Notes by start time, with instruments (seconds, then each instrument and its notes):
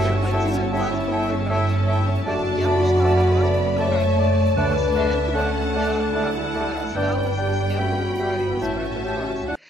Already playing: double bass section G1, cello section G2, bassoon A3, viola section E4, french horn section F#4, clarinet C#5, violin section E5 G5
0.13 viola section C#4, violin section C#5 A5
0.32 bassoon A3, viola section E4, clarinet C#5, violin section E5 G5, oboe E5, flute A5
0.53 viola section C#4, violin section C#5 A5
0.72 bassoon A3, french horn section E4, viola section E4, clarinet C#5, oboe E5, violin section E5 G5, flute A5
0.92 viola section C#4, violin section C#5 A5
1.11 bassoon A3, viola section E4, clarinet C#5, oboe E5, violin section E5 G5, flute A5
1.30 viola section C#4, violin section C#5 A5
1.49 bassoon A3, viola section E4, clarinet C#5, oboe E5, violin section E5 G5, flute A5
1.68 viola section C#4, violin section C#5 A5
1.87 bassoon A3, viola section E4, clarinet C#5, oboe E5, violin section E5 G5, flute A5
2.07 viola section C#4, violin section C#5 A5
2.26 double bass section F#1, cello section F#2, bassoon A3, viola section D4, french horn section F#4, violin section D5 A5, clarinet D5, oboe A5, flute A5
2.65 bassoon A3, clarinet D5, flute A5, oboe A5, violin section B5
3.03 bassoon A3, viola section C#4, clarinet D5, oboe A5, flute A5, violin section B5
3.41 bassoon A3, viola section B3, french horn section D5, clarinet D5, oboe A5, flute A5
3.78 viola section A3, bassoon A3, french horn section C#5, clarinet D5, violin section E5 A5, oboe A5, flute A5
4.17 bassoon A3, violin section D5, clarinet D5, oboe A5, flute A5
4.57 double bass section D2, cello section D2, timpani D3, bassoon A3, viola section D4, french horn section B4, clarinet D5, violin section D5, oboe F#5, flute A5
4.95 bassoon A3, clarinet D5, violin section E5, oboe F#5, flute A5
5.34 bassoon A3, viola section C#4, french horn section A4, clarinet D5, oboe F#5, violin section F#5 A5, flute A5
5.73 bassoon A3, viola section D4, clarinet D5, oboe F#5, flute A5
6.14 bassoon A3, viola section E4, clarinet D5, oboe F#5, violin section F#5, flute A5
6.54 bassoon A3, clarinet D5, oboe F#5, flute A5
6.95 double bass section G1, cello section G2, bassoon D4, viola section D4, french horn section B4, clarinet D5, flute G5, oboe G5, violin section G5
7.37 bassoon D4, french horn section G4, clarinet D5, flute G5, oboe G5
7.77 bassoon B3, viola section C#4, french horn section F#4, clarinet E5, flute G5, oboe G5, violin section B5
8.19 bassoon B3, viola section B3, clarinet E5, flute G5, oboe G5
8.60 double bass section A1, cello section A2, viola section C#4, bassoon C#4, french horn section E4, violin section E5 A5, clarinet E5, oboe G5, flute A5
8.83 french horn section F#4
9.03 bassoon C#4, french horn section G4, clarinet E5, oboe G5, flute A5
9.27 french horn section F#4
9.46 double bass section D2, cello section D3, viola section D4, bassoon D4, french horn section E4, clarinet F#5, oboe F#5, violin section F#5 A5, flute A5